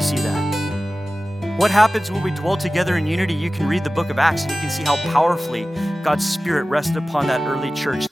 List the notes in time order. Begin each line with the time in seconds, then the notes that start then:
Already playing: G2 G3 D4 B4
0.00 D3 E4
0.17 G4
0.35 A4
0.52 B4
0.70 G2 B4
1.42 G3 E4
1.61 G4
1.80 B4
2.14 D3 G4
2.51 D4
2.87 G2 B4
3.59 G3 G4
3.95 B4
4.31 D3 E4
4.49 G4
4.67 C4
4.86 D4
5.04 E3 B4
5.76 G3
6.12 G3
6.48 F#3
6.85 E3
7.20 D3 A3 D4 F#4 A4
7.92 A3 F#4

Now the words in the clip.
see that. What happens when we dwell together in unity? You can read the book of Acts and you can see how powerfully God's Spirit rested upon that early church.